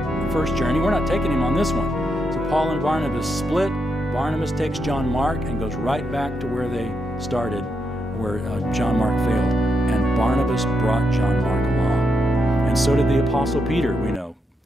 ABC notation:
X:1
M:3/4
L:1/16
Q:1/4=64
K:Bm
V:1 name="Pipe organ"
c8 ^A2 B2 | c3 B3 A2 G4 | F8- F2 z2 | F2 B d3 c2 B4 |
A4 G8 |]
V:2 name="Pipe organ" clef=bass
[E,,,E,,G,CE]8 [F,,,F,,F,CE]4 | [G,,,G,,D,B,D]8 [E,,,E,,E,C]4 | [F,,,F,,C,B,C]8 [F,,,F,,C,^A,C]4 | [B,,,B,,F,B,D]8 [B,,,B,,F,B,D]4 |
[B,,,B,,G,CE]8 [B,,,B,,F,^A,E]4 |]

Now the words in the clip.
the first journey. We're not taking him on this one. So Paul and Barnabas split. Barnabas takes John Mark and goes right back to where they started where uh, John Mark failed. And Barnabas brought John Mark along. And so did the Apostle Peter, we know.